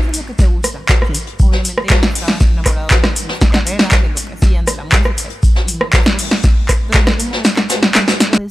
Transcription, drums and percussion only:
0.14 open hi-hat loud
0.14 shaker medium
0.39 kick loud
0.39 snare soft
0.39 shaker medium
0.64 cross-stick medium
0.64 open hi-hat loud
0.64 shaker medium
0.89 kick loud
0.89 snare loud
0.89 clap loud
0.89 shaker medium
1.02 cross-stick medium
1.15 open hi-hat loud
1.15 shaker medium
1.27 closed hi-hat soft
1.40 kick loud
1.40 shaker medium
1.52 snare soft
1.65 open hi-hat loud
1.65 shaker medium
1.78 cross-stick medium
1.89 kick loud
1.89 snare loud
1.89 clap loud
1.89 shaker medium
2.03 snare medium
2.15 open hi-hat medium
2.15 open hi-hat loud
2.28 snare medium
2.41 kick loud
2.41 snare soft
2.41 shaker medium
2.65 kick medium
2.65 cross-stick medium
2.65 clap soft
2.65 open hi-hat loud
2.65 shaker medium
2.91 kick loud
2.91 snare loud
2.91 clap loud
2.91 shaker medium
3.04 cross-stick medium
3.04 snare medium
3.16 open hi-hat loud
3.16 shaker medium
3.29 snare medium
3.41 kick loud
3.41 snare medium
3.41 shaker medium
3.54 snare medium
3.54 clap soft
3.67 open hi-hat loud
3.67 shaker medium
3.79 snare medium
3.79 closed hi-hat soft
3.91 kick loud
3.91 snare loud
3.91 clap loud
3.91 shaker medium
4.17 open hi-hat loud
4.17 shaker medium
4.42 kick loud
4.42 snare soft
4.42 shaker medium
4.67 cross-stick medium
4.67 open hi-hat loud
4.67 shaker medium
4.92 kick loud
4.92 snare loud
4.92 clap loud
4.92 shaker medium
5.05 cross-stick medium
5.18 open hi-hat loud
5.18 shaker medium
5.30 closed hi-hat soft
5.43 kick loud
5.43 shaker loud
5.56 snare medium
5.68 open hi-hat loud
5.68 shaker medium
5.81 cross-stick medium
5.93 kick loud
5.93 snare loud
5.93 clap loud
5.93 shaker loud
6.06 snare medium
6.19 open hi-hat loud
6.19 open hi-hat medium
6.31 snare medium
6.44 kick loud
6.44 snare soft
6.44 shaker medium
6.69 kick medium
6.69 cross-stick medium
6.69 clap soft
6.69 open hi-hat loud
6.69 shaker medium
6.94 kick loud
6.94 snare loud
6.94 clap loud
6.94 shaker medium
7.07 cross-stick medium
7.07 snare medium
7.20 open hi-hat loud
7.20 shaker medium
7.33 snare medium
7.45 snare medium
7.45 shaker loud
7.57 snare medium
7.57 clap soft
7.70 snare loud
7.70 open hi-hat loud
7.70 shaker medium
7.83 snare medium
7.95 snare medium
7.95 clap loud
7.95 shaker medium
8.08 snare medium
8.08 snare loud
8.08 shaker medium
8.20 snare medium
8.20 open hi-hat loud
8.33 snare medium
8.33 shaker medium

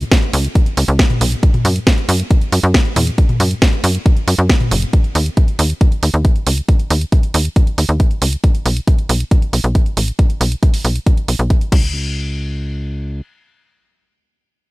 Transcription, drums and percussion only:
0.01 closed hi-hat medium
0.12 kick loud
0.12 snare loud
0.12 closed hi-hat medium
0.23 closed hi-hat soft
0.33 open hi-hat loud
0.44 closed hi-hat soft
0.55 kick loud
0.55 closed hi-hat medium
0.66 closed hi-hat soft
0.77 open hi-hat loud
0.88 closed hi-hat soft
0.99 kick loud
0.99 snare loud
0.99 closed hi-hat medium
1.10 closed hi-hat soft
1.10 mid tom medium
1.21 open hi-hat loud
1.32 closed hi-hat soft
1.43 kick loud
1.43 closed hi-hat soft
1.54 closed hi-hat soft
1.54 mid tom medium
1.65 open hi-hat loud
1.76 closed hi-hat soft
1.87 kick loud
1.87 snare loud
1.87 closed hi-hat soft
1.98 closed hi-hat soft
2.09 open hi-hat loud
2.20 closed hi-hat soft
2.31 kick loud
2.31 closed hi-hat medium
2.41 closed hi-hat soft
2.52 open hi-hat loud
2.63 closed hi-hat soft
2.74 kick loud
2.74 snare loud
2.74 closed hi-hat soft
2.85 closed hi-hat soft
2.96 open hi-hat loud
2.96 mid tom medium
3.07 closed hi-hat medium
3.18 kick loud
3.18 closed hi-hat soft
3.29 closed hi-hat soft
3.29 mid tom medium
3.40 open hi-hat loud
3.51 closed hi-hat soft
3.62 kick loud
3.62 snare loud
3.62 closed hi-hat soft
3.73 closed hi-hat soft
3.84 open hi-hat loud
3.95 closed hi-hat soft
4.06 kick loud
4.06 closed hi-hat soft
4.17 closed hi-hat soft
4.28 open hi-hat loud
4.39 closed hi-hat soft
4.49 kick loud
4.49 snare loud
4.49 closed hi-hat soft
4.60 closed hi-hat soft
4.60 mid tom medium
4.71 open hi-hat loud
4.82 closed hi-hat soft
4.93 kick loud
4.93 closed hi-hat soft
5.04 closed hi-hat soft
5.15 open hi-hat loud
5.26 closed hi-hat soft
5.37 kick loud
5.37 closed hi-hat soft
5.48 closed hi-hat soft
5.59 open hi-hat loud
5.70 closed hi-hat soft
5.81 kick loud
5.81 closed hi-hat soft
5.92 closed hi-hat soft
6.03 open hi-hat loud
6.14 closed hi-hat soft
6.25 kick loud
6.25 closed hi-hat soft
6.36 closed hi-hat soft
6.47 open hi-hat loud
6.58 closed hi-hat soft
6.69 kick loud
6.69 closed hi-hat soft
6.80 closed hi-hat soft
6.90 open hi-hat loud
7.01 closed hi-hat soft
7.12 kick loud
7.12 closed hi-hat soft
7.23 closed hi-hat soft
7.34 open hi-hat loud
7.45 closed hi-hat soft
7.56 kick loud
7.56 closed hi-hat medium
7.67 closed hi-hat soft
7.78 open hi-hat loud
7.89 closed hi-hat soft
8.00 kick loud
8.00 closed hi-hat soft
8.11 closed hi-hat soft
8.22 open hi-hat loud
8.33 closed hi-hat soft
8.44 kick loud
8.44 closed hi-hat soft
8.55 closed hi-hat soft
8.66 open hi-hat medium
8.77 closed hi-hat medium
8.87 kick loud
8.87 closed hi-hat medium
8.98 closed hi-hat soft
9.09 open hi-hat medium
9.20 closed hi-hat soft
9.31 kick loud
9.31 closed hi-hat medium
9.42 closed hi-hat soft
9.53 open hi-hat medium
9.64 closed hi-hat soft
9.75 kick loud
9.75 closed hi-hat soft
9.86 closed hi-hat soft
9.97 open hi-hat medium
10.08 closed hi-hat soft
10.19 kick loud
10.19 closed hi-hat medium
10.30 closed hi-hat soft
10.41 open hi-hat medium
10.52 closed hi-hat soft
10.63 kick loud
10.63 closed hi-hat soft
10.74 open hi-hat medium
10.85 open hi-hat medium
10.96 closed hi-hat soft
11.06 kick loud
11.06 closed hi-hat medium
11.17 closed hi-hat soft
11.28 open hi-hat medium
11.39 closed hi-hat soft
11.50 kick loud
11.50 closed hi-hat soft
11.61 closed hi-hat soft
11.72 kick loud
11.72 crash medium

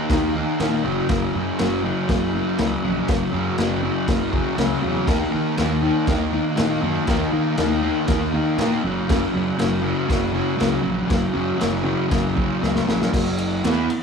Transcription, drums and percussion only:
0.10 kick loud
0.10 snare loud
0.10 crash medium
0.60 snare loud
0.60 crash medium
1.09 kick loud
1.09 snare loud
1.09 crash medium
1.59 snare loud
1.59 crash medium
2.09 kick loud
2.09 snare loud
2.09 crash medium
2.58 snare loud
2.58 crash medium
3.08 kick loud
3.08 snare loud
3.08 crash medium
3.58 snare loud
3.58 crash medium
4.08 kick loud
4.08 snare loud
4.08 crash medium
4.33 kick medium
4.58 snare loud
4.58 crash medium
5.08 kick loud
5.08 snare loud
5.08 crash medium
5.58 snare loud
5.58 crash medium
6.07 kick loud
6.07 snare loud
6.07 crash medium
6.57 snare loud
6.57 crash medium
7.07 kick loud
7.07 snare loud
7.07 crash medium
7.57 snare loud
7.57 crash medium
8.08 kick loud
8.08 snare loud
8.08 crash medium
8.58 snare loud
8.58 crash medium
9.09 kick loud
9.09 snare loud
9.09 crash medium
9.59 snare loud
9.59 crash medium
10.10 kick loud
10.10 snare loud
10.10 crash medium
10.60 snare loud
10.60 crash medium
11.10 kick loud
11.10 snare loud
11.10 crash medium
11.61 snare loud
11.61 crash medium
12.11 kick loud
12.11 snare loud
12.11 crash medium
12.37 kick medium
12.63 snare medium
12.76 snare medium
12.89 snare loud
13.02 snare loud
13.13 kick loud
13.13 snare loud
13.13 crash loud
13.38 ride medium
13.64 snare loud
13.64 ride loud
13.90 ride medium

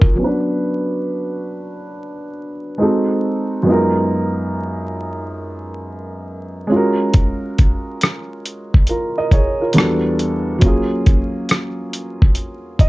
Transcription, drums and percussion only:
0.01 kick medium
7.14 kick loud
7.14 closed hi-hat medium
7.58 kick medium
7.58 closed hi-hat medium
8.01 cross-stick loud
8.01 closed hi-hat medium
8.46 closed hi-hat medium
8.74 kick medium
8.87 closed hi-hat medium
9.31 kick medium
9.31 closed hi-hat medium
9.73 closed hi-hat medium
9.78 cross-stick loud
10.19 closed hi-hat medium
10.61 kick loud
10.61 closed hi-hat medium
11.06 kick medium
11.06 closed hi-hat medium
11.49 cross-stick medium
11.49 closed hi-hat medium
11.93 closed hi-hat medium
12.22 kick medium
12.35 closed hi-hat medium
12.79 kick medium
12.79 closed hi-hat medium

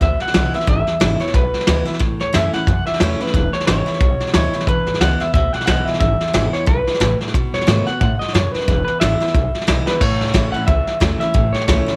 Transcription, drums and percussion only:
0.01 kick loud
0.01 snare soft
0.20 snare soft
0.27 snare soft
0.34 snare loud
0.34 hi-hat pedal medium
0.54 snare soft
0.61 snare soft
0.67 kick loud
0.67 snare soft
0.87 snare soft
1.01 snare loud
1.01 hi-hat pedal medium
1.20 snare soft
1.27 snare soft
1.34 kick loud
1.34 snare soft
1.54 snare soft
1.60 snare soft
1.67 snare loud
1.67 hi-hat pedal medium
1.86 snare soft
1.94 snare soft
2.00 kick loud
2.00 snare soft
2.20 snare soft
2.34 snare loud
2.34 hi-hat pedal medium
2.53 snare soft
2.67 kick loud
2.67 snare soft
2.86 snare soft
2.94 snare soft
3.00 snare loud
3.00 hi-hat pedal medium
3.20 snare soft
3.27 snare soft
3.34 kick loud
3.34 snare soft
3.53 snare soft
3.60 snare soft
3.67 snare loud
3.67 hi-hat pedal medium
3.87 snare soft
3.94 snare soft
4.01 kick loud
4.01 snare soft
4.20 snare soft
4.27 snare soft
4.34 snare loud
4.34 hi-hat pedal medium
4.53 snare soft
4.60 snare soft
4.67 kick loud
4.67 snare soft
4.87 snare soft
4.94 snare soft
5.01 snare loud
5.01 hi-hat pedal medium
5.20 snare soft
5.34 kick loud
5.34 snare soft
5.53 snare soft
5.61 snare soft
5.67 snare loud
5.67 hi-hat pedal medium
5.87 snare soft
5.94 snare soft
6.01 kick loud
6.01 snare soft
6.21 snare soft
6.28 snare soft
6.34 snare loud
6.34 hi-hat pedal medium
6.54 snare soft
6.67 kick loud
6.67 snare soft
6.87 snare soft
6.94 snare soft
7.01 snare loud
7.01 hi-hat pedal medium
7.21 snare soft
7.27 snare soft
7.34 kick loud
7.34 snare soft
7.54 snare soft
7.61 snare soft
7.68 snare loud
7.68 hi-hat pedal medium
7.87 snare soft
8.01 kick loud
8.01 snare soft
8.21 snare soft
8.28 snare soft
8.35 snare loud
8.35 hi-hat pedal medium
8.54 snare soft
8.61 snare soft
8.68 kick loud
8.68 snare soft
8.88 snare soft
9.01 snare loud
9.01 hi-hat pedal medium
9.21 snare soft
9.28 snare soft
9.35 kick loud
9.35 snare soft
9.55 snare soft
9.61 snare soft
9.68 snare loud
9.68 hi-hat pedal medium
9.87 snare medium
10.01 kick loud
10.01 snare soft
10.01 crash loud
10.21 snare soft
10.28 snare soft
10.34 kick medium
10.34 snare loud
10.34 hi-hat pedal medium
10.54 snare soft
10.68 kick loud
10.68 snare soft
10.87 snare soft
11.01 kick medium
11.01 snare loud
11.01 hi-hat pedal medium
11.21 snare soft
11.35 kick loud
11.35 snare soft
11.54 snare soft
11.61 snare soft
11.68 kick medium
11.68 snare loud
11.68 hi-hat pedal medium
11.88 snare soft

